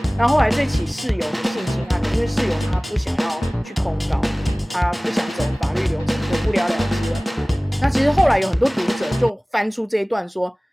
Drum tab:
HH |x-x-x-xxx-x-x-x-|x-x-x-x-x-x-xx--|x-x-x-xxx-x-x-x-|x-x-x-x-xxx-xxx-|
SD |----o-----oooo--|-o--oo-----o----|----o-----oooo--|-o--ooo-oooo--o-|
BD |o--o--o--o------|o-o----o-o------|o--o--o--o------|o-o----o--------|

HH |x-x-x-xxx-x-x-x-|
SD |----o-----oooo--|
BD |o--o--o--o------|